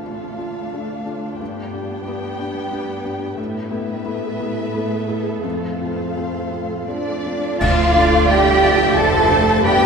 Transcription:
Already playing: cello section D2, felt piano D2 D4 F4, viola section A3 D4, violin section A4 F5
0.06 felt piano A3 D4 F4
0.38 felt piano D4 F4
0.74 felt piano A3 D4 F4
1.05 felt piano D4 F4
1.40 felt piano G2, cello section G2, viola section B3, violin section G4 G5
1.73 felt piano D4 G4
2.07 felt piano B3 D4 G4
2.39 felt piano D4 G4
2.71 felt piano B3 D4 G4
3.05 felt piano D4 G4
3.38 felt piano A2, cello section A2, viola section A3 A4, violin section B4 E5
3.71 felt piano B3 E4
4.05 felt piano A3 B3 E4
4.40 felt piano B3 E4
4.74 felt piano A3 B3 E4
5.08 felt piano B3 E4
5.44 felt piano F2, cello section F2, violin section C5 F5
5.81 felt piano C4 F4
6.17 felt piano A3 C4 F4
6.52 felt piano C4 F4
6.88 felt piano A3 C4 F4, cello section D4, flute section D5, violin section D5
7.26 felt piano C4 F4
7.59 double bass section D2, felt piano D2, viola section F3 D5, french horn section A3 D4, cello section F4, clarinet D5, flute section F5, violin section F5, oboe A5, concert bass drum, crash
7.95 viola section A3, felt piano D4, clarinet D5, oboe A5
8.28 felt piano A2, viola section G3, cello section G4, clarinet D5, violin section E5 G5, flute section G5, oboe A5
8.62 viola section F3, felt piano D4, clarinet D5, oboe A5
8.96 double bass section F1, felt piano A2, viola section F3 C5, cello section A4, clarinet D5, flute section A5, oboe A5, violin section A5
9.29 viola section A3, felt piano D4, clarinet D5, oboe A5
9.63 double bass section G1, felt piano G2, french horn section B3, viola section B3 B4, cello section G4, clarinet D5, violin section D5 G5, flute section G5, oboe B5

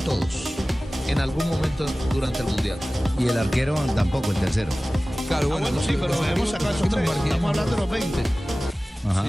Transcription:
Already playing: analog synth pad D#3 C4 G4, ambient pad F4 A#4 D#5 G5
0.10 analog synth bass C2, synth arpeggio sound G4, mid tom, shekere
0.21 synth arpeggio sound C4, kick, shekere
0.34 analog synth bass C2, synth arpeggio sound C4
0.45 synth arpeggio sound D#4, open hi-hat, shekere
0.57 analog synth bass C2, synth arpeggio sound G3, snare, shekere
0.69 synth arpeggio sound G4, kick, snare, shekere
0.81 synth arpeggio sound D#4, mid tom
0.93 analog synth bass C2, synth arpeggio sound C4, open hi-hat, shekere
1.05 analog synth bass C2, shekere
1.16 synth arpeggio sound C4, kick, shekere
1.28 analog synth bass C2, synth arpeggio sound C4
1.40 synth arpeggio sound D#5, open hi-hat, shekere
1.52 analog synth bass C2, synth arpeggio sound G3, mid tom, shekere
1.63 synth arpeggio sound D#5, kick, snare, shekere
1.87 analog synth bass C2, synth arpeggio sound C4, open hi-hat, shekere
1.99 analog synth bass C2, synth arpeggio sound G4, shekere
2.11 synth arpeggio sound C4, kick, shekere
2.23 analog synth bass C2, synth arpeggio sound C4, mid tom
2.34 synth arpeggio sound D#4, open hi-hat, shekere
2.47 analog synth bass C2, synth arpeggio sound G3, shekere
2.58 synth arpeggio sound G4, kick, snare, shekere
2.70 synth arpeggio sound D#4
2.82 analog synth bass C2, synth arpeggio sound C4, open hi-hat, shekere
2.94 analog synth bass C2, mid tom, shekere
3.05 synth arpeggio sound C4, kick, shekere
3.17 analog synth bass C2, synth arpeggio sound C4
3.29 synth arpeggio sound D#5, open hi-hat, shekere
3.41 analog synth bass C2, synth arpeggio sound G3, shekere
3.52 synth arpeggio sound D#5, kick, snare, shekere
3.65 mid tom
3.76 analog synth bass C2, synth arpeggio sound C4, open hi-hat, shekere
3.88 analog synth bass C2, synth arpeggio sound G4, shekere
4.00 synth arpeggio sound C4, kick, shekere
4.12 analog synth bass C2, synth arpeggio sound C4
4.24 synth arpeggio sound D#4, open hi-hat, shekere
4.35 analog synth bass C2, synth arpeggio sound G3, snare, mid tom, shekere
4.47 synth arpeggio sound G4, kick, snare, shekere
4.59 synth arpeggio sound D#4
4.71 analog synth bass C2, synth arpeggio sound C4, open hi-hat, shekere
4.83 analog synth bass C2, shekere
4.94 synth arpeggio sound C4, kick, shekere
5.06 analog synth bass C2, synth arpeggio sound C4, mid tom
5.18 synth arpeggio sound C4, open hi-hat, shekere
5.30 analog synth bass C2, synth arpeggio sound C4, shekere
5.41 synth arpeggio sound G4, kick, snare, shekere
5.65 analog synth bass C2, synth arpeggio sound G4, open hi-hat, shekere
5.77 analog synth bass C2, synth arpeggio sound D#4, mid tom, shekere
5.89 analog synth pad C#3 A#3 F4, synth arpeggio sound A#3, ambient pad D#4, analog synth lead F4, kick, shekere
6.01 analog synth bass C2, synth arpeggio sound A#3
6.12 synth arpeggio sound C#4, open hi-hat, shekere
6.18 ambient pad C#5
6.24 analog synth bass C2, synth arpeggio sound F3, ambient pad G#4, mid tom, shekere
6.31 ambient pad F5
6.35 synth arpeggio sound G4, kick, snare, shekere
6.48 synth arpeggio sound C#4
6.60 analog synth bass C2, synth arpeggio sound A#3, open hi-hat, shekere
6.72 analog synth bass C2, shekere
6.83 synth arpeggio sound A#3, analog synth lead G#4, kick, shekere
6.95 analog synth bass C2, synth arpeggio sound A#3, mid tom
7.07 synth arpeggio sound C#5, open hi-hat, shekere
7.19 analog synth bass C2, synth arpeggio sound F3, shekere
7.31 synth arpeggio sound C#5, kick, snare, shekere
7.54 analog synth bass C2, synth arpeggio sound A#3, open hi-hat, shekere
7.66 analog synth bass C2, synth arpeggio sound F4, mid tom, shekere
7.78 synth arpeggio sound A#3, kick, shekere
7.90 analog synth bass C2, synth arpeggio sound A#3
8.01 synth arpeggio sound C#4, open hi-hat, shekere
8.13 analog synth bass C2, synth arpeggio sound F3, snare, shekere
8.25 synth arpeggio sound G4, kick, snare, shekere
8.37 synth arpeggio sound C#4, mid tom
8.49 analog synth bass C2, synth arpeggio sound A#3, open hi-hat, shekere
8.61 analog synth bass C2, shekere

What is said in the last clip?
todos en algún momento durante el Mundial. Y el arquero tampoco, el tercero. Claro, Ah, bueno, sí, pero hemos sacado esos tres. Estamos hablando de los- los 20. Ajá.